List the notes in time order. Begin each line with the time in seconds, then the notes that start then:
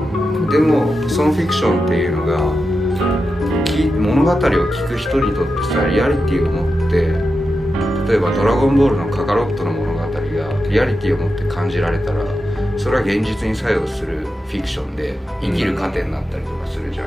0.11 G#2 F#4
0.48 G#4
0.62 A#2
1.11 F#2 D#4 F#4
1.49 G#4
1.62 F2 F#3 A#3 C#4 F#4
2.13 D#2 F#4
2.64 F#2
2.99 F#3 A#3 C#4 G#4
3.14 F2
3.42 D4
3.50 F#3 A#3 C#4 D#4
3.65 D#2
4.16 C2
4.20 F#4
4.54 G#4
4.67 A#1
4.71 A#4
5.02 A#1 C5
5.19 C2 G#4
5.57 G4
5.70 C#2 A#3 D#4 G4 C5
6.07 G#4
6.21 D#2 G4
6.72 E2
7.23 D#2
7.74 G2 D#3 C#4 E4 G4
8.25 G#1 G#3 C4 D#4 G#4